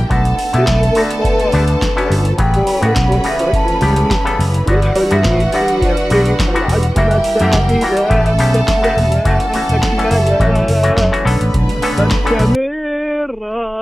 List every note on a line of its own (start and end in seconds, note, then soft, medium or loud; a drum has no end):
0.10 0.32 B1 loud
0.10 0.43 D3 medium
0.10 2.37 D3 medium
0.10 0.43 A3 medium
0.10 2.37 A3 medium
0.10 0.43 B3 medium
0.10 2.37 B3 medium
0.10 0.44 F#4 medium
0.10 2.35 A4 medium
0.10 0.56 F#5 loud
0.10 2.35 A5 medium
0.10 kick loud
0.10 closed hi-hat medium
0.25 closed hi-hat soft
0.39 open hi-hat medium
0.53 0.64 B2 medium
0.53 0.86 D3 medium
0.53 0.86 A3 medium
0.53 0.86 B3 medium
0.53 0.87 E4 medium
0.53 0.98 E5 loud
0.53 closed hi-hat soft
0.67 0.89 B1 medium
0.67 kick loud
0.67 snare loud
0.67 clap medium
0.67 closed hi-hat medium
0.83 closed hi-hat medium
0.95 1.40 D3 medium
0.95 1.40 A3 medium
0.95 1.41 B3 medium
0.95 1.41 F#4 medium
0.95 1.27 D5 medium
0.95 open hi-hat medium
1.11 closed hi-hat medium
1.25 2.07 B4 medium
1.25 kick medium
1.25 closed hi-hat medium
1.40 closed hi-hat soft
1.52 1.75 D2 medium
1.52 1.86 D3 medium
1.52 1.86 A3 medium
1.52 1.86 B3 medium
1.52 1.87 D4 medium
1.52 open hi-hat medium
1.68 closed hi-hat soft
1.82 kick loud
1.82 snare loud
1.82 clap loud
1.82 closed hi-hat medium
1.96 2.29 D3 medium
1.96 2.29 A3 medium
1.96 2.29 B3 medium
1.96 2.30 C#4 loud
1.96 closed hi-hat soft
2.10 2.32 G1 medium
2.10 open hi-hat medium
2.25 closed hi-hat soft
2.38 2.60 A1 loud
2.38 2.71 C#3 medium
2.38 6.93 E3 medium
2.38 2.72 F#3 medium
2.38 2.71 G3 medium
2.38 4.66 A3 medium
2.38 2.72 B3 medium
2.38 4.66 C#4 loud
2.38 4.64 B4 medium
2.38 2.85 G5 loud
2.38 4.64 B5 medium
2.38 kick loud
2.38 closed hi-hat medium
2.54 closed hi-hat soft
2.67 open hi-hat medium
2.81 2.93 A2 medium
2.81 3.14 C#3 medium
2.81 3.15 G3 medium
2.81 3.15 B3 medium
2.81 3.15 F#4 medium
2.81 3.27 F#5 medium
2.81 closed hi-hat soft
2.96 3.18 B1 medium
2.96 kick loud
2.96 snare loud
2.96 clap medium
2.96 closed hi-hat medium
3.12 closed hi-hat soft
3.24 3.69 C#3 medium
3.24 3.69 G3 medium
3.24 3.69 B3 medium
3.24 3.69 F#4 medium
3.24 open hi-hat medium
3.28 3.56 E5 medium
3.39 closed hi-hat soft
3.53 4.36 A5 loud
3.53 kick loud
3.53 closed hi-hat medium
3.68 closed hi-hat soft
3.81 4.03 C#2 medium
3.81 4.14 C#3 medium
3.81 4.15 G3 medium
3.81 4.15 B3 medium
3.81 4.15 G4 medium
3.81 open hi-hat medium
3.96 closed hi-hat soft
4.11 kick loud
4.11 snare loud
4.11 clap loud
4.11 closed hi-hat medium
4.25 4.58 C#3 medium
4.25 4.58 G3 medium
4.25 4.58 B3 medium
4.25 4.58 A4 loud
4.25 closed hi-hat soft
4.39 4.60 F#1 loud
4.39 open hi-hat medium
4.54 closed hi-hat soft
4.67 4.89 G1 loud
4.67 5.00 D3 medium
4.67 5.00 G3 medium
4.67 5.01 B3 medium
4.67 6.94 D4 medium
4.67 6.92 F#4 medium
4.67 6.94 F#4 medium
4.67 5.01 F#4 medium
4.67 6.94 B4 medium
4.67 5.14 D5 medium
4.67 6.92 F#5 medium
4.67 kick loud
4.67 closed hi-hat medium
4.82 closed hi-hat soft
4.95 open hi-hat medium
5.11 5.22 G2 medium
5.11 5.43 D3 medium
5.11 5.44 G3 medium
5.11 5.44 B3 medium
5.11 5.44 F#4 medium
5.11 5.56 E5 medium
5.11 closed hi-hat soft
5.24 5.46 A1 loud
5.24 kick loud
5.24 snare loud
5.24 clap medium
5.24 closed hi-hat medium
5.40 closed hi-hat soft
5.52 5.98 D3 medium
5.52 5.98 G3 medium
5.52 5.98 B3 medium
5.52 5.98 F#4 medium
5.52 5.67 F#5 loud
5.52 open hi-hat medium
5.68 closed hi-hat soft
5.82 6.36 D5 medium
5.82 kick loud
5.82 closed hi-hat medium
5.97 closed hi-hat soft
6.10 6.32 B1 medium
6.10 6.43 D3 medium
6.10 6.44 G3 medium
6.10 6.44 B3 medium
6.10 6.44 F#4 medium
6.10 open hi-hat medium
6.26 closed hi-hat soft
6.39 kick loud
6.39 snare loud
6.39 clap loud
6.39 closed hi-hat medium
6.54 6.87 D3 medium
6.54 6.87 G3 medium
6.54 6.87 B3 medium
6.54 6.87 F#4 loud
6.54 closed hi-hat soft
6.68 6.89 E1 medium
6.68 open hi-hat medium
6.83 closed hi-hat soft
6.96 7.18 F#1 loud
6.96 7.29 E3 medium
6.96 7.29 G3 medium
6.96 8.10 G3 medium
6.96 7.30 A#3 medium
6.96 8.10 E4 medium
6.96 7.30 F#4 medium
6.96 8.09 G4 medium
6.96 8.10 A#4 medium
6.96 7.42 E5 loud
6.96 8.09 G5 medium
6.96 kick loud
6.96 closed hi-hat medium
7.11 closed hi-hat soft
7.24 open hi-hat medium
7.40 7.50 F#2 medium
7.40 7.72 E3 medium
7.40 7.72 G3 medium
7.40 7.73 A#3 medium
7.40 7.73 G4 medium
7.40 8.14 F#5 loud
7.40 closed hi-hat soft
7.52 7.75 F#1 medium
7.52 kick loud
7.52 snare loud
7.52 clap medium
7.52 closed hi-hat medium
7.69 closed hi-hat medium
7.81 8.10 E3 medium
7.81 8.11 G3 medium
7.81 8.11 A#3 medium
7.81 8.11 F#4 medium
7.81 open hi-hat medium
7.97 closed hi-hat soft
8.09 8.40 A1 medium
8.09 8.33 C#3 medium
8.09 8.34 A3 medium
8.09 9.24 A3 medium
8.09 8.34 B3 medium
8.09 9.24 C#4 medium
8.09 8.34 G4 medium
8.09 9.23 A4 medium
8.09 8.68 E5 medium
8.09 9.24 A5 medium
8.09 kick loud
8.09 closed hi-hat medium
8.26 closed hi-hat soft
8.38 8.61 B1 medium
8.38 8.72 C#3 medium
8.38 8.72 A3 medium
8.38 8.72 B3 medium
8.38 8.73 G4 medium
8.38 open hi-hat medium
8.54 closed hi-hat soft
8.68 8.76 E5 loud
8.68 kick loud
8.68 snare loud
8.68 clap loud
8.68 closed hi-hat medium
8.76 8.83 F#5 medium
8.82 9.15 C#3 medium
8.82 9.15 A3 medium
8.82 9.16 B3 medium
8.82 9.16 F#4 loud
8.82 9.27 E5 medium
8.82 closed hi-hat soft
8.97 9.18 E1 medium
8.97 open hi-hat medium
9.12 closed hi-hat soft
9.24 9.37 F#1 loud
9.24 9.47 E3 medium
9.24 11.24 F#3 medium
9.24 9.47 A3 medium
9.24 9.47 C#4 medium
9.24 11.24 C#4 medium
9.24 11.24 E4 medium
9.24 9.48 F#4 medium
9.24 10.93 A4 medium
9.24 11.24 A4 medium
9.24 10.14 F#5 loud
9.24 10.93 A5 medium
9.24 kick loud
9.24 closed hi-hat medium
9.40 closed hi-hat soft
9.54 9.86 E3 medium
9.54 9.87 A3 medium
9.54 9.87 C#4 medium
9.54 9.87 F#4 medium
9.54 open hi-hat medium
9.69 9.79 E1 medium
9.69 closed hi-hat soft
9.83 kick loud
9.83 snare loud
9.83 clap medium
9.83 closed hi-hat medium
9.98 10.30 E3 medium
9.98 10.30 A3 medium
9.98 10.30 C#4 medium
9.98 10.31 A4 medium
9.98 closed hi-hat soft
10.11 10.32 F#1 medium
10.11 10.41 E5 medium
10.11 open hi-hat medium
10.27 closed hi-hat soft
10.40 10.61 A1 medium
10.40 10.72 E3 medium
10.40 10.72 A3 medium
10.40 10.73 C#4 medium
10.40 10.73 F#4 medium
10.40 11.22 C#5 medium
10.40 kick loud
10.40 closed hi-hat medium
10.55 closed hi-hat soft
10.68 10.90 F#1 medium
10.68 open hi-hat medium
10.83 11.04 E3 medium
10.83 11.05 A3 medium
10.83 11.05 C#4 medium
10.83 11.05 F#4 medium
10.83 closed hi-hat soft
10.97 11.08 F#2 loud
10.97 kick loud
10.97 snare loud
10.97 clap loud
10.97 closed hi-hat medium
11.12 11.25 E3 medium
11.12 11.25 A3 medium
11.12 11.24 C#4 medium
11.12 11.26 F#4 loud
11.12 closed hi-hat soft
11.25 11.37 B1 loud
11.25 11.72 D3 medium
11.25 12.55 D3 medium
11.25 12.55 A3 medium
11.25 11.72 B3 medium
11.25 12.55 B3 medium
11.25 11.72 C#4 medium
11.25 11.72 A4 loud
11.25 12.55 B4 medium
11.25 12.55 B5 medium
11.25 open hi-hat medium
11.41 11.50 A1 medium
11.41 closed hi-hat soft
11.54 11.65 B1 loud
11.54 kick loud
11.54 closed hi-hat medium
11.69 closed hi-hat soft
11.82 12.15 D3 medium
11.82 12.15 B3 medium
11.82 12.15 C#4 medium
11.82 12.16 A4 medium
11.82 open hi-hat medium
11.98 12.08 A1 medium
11.98 closed hi-hat soft
12.10 kick loud
12.10 snare loud
12.10 clap loud
12.10 closed hi-hat medium
12.25 12.55 D3 medium
12.25 12.55 B3 medium
12.25 12.55 C#4 medium
12.25 12.55 A4 medium
12.25 closed hi-hat soft
12.39 12.55 B1 medium
12.39 open hi-hat medium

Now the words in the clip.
بل بالوقوع والوقوع فرصة للحلم أن يقيس العزم سائلا استسلما أم أكملا؟ سلام. فاستمر